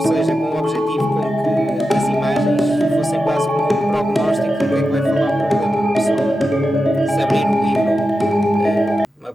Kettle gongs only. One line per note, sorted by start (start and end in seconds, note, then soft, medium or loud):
0.00 0.49 E3 medium
0.06 1.41 E4 medium
0.53 0.61 D4 soft
0.99 2.31 C#3 medium
1.46 1.54 D4 soft
1.90 3.21 G#4 medium
1.96 4.59 C#2 medium
2.35 2.43 D4 soft
3.26 3.34 D4 soft
3.71 5.02 G#4 medium
4.16 4.24 D4 soft
4.61 5.92 G#2 soft
5.06 5.14 D4 soft
5.51 6.82 G#4 medium
5.96 6.04 D4 soft
6.40 7.71 G#2 medium
6.86 6.94 D4 soft
7.32 8.62 G#4 medium
7.76 7.84 D4 soft
8.21 9.05 G#2 medium
8.67 8.74 D4 soft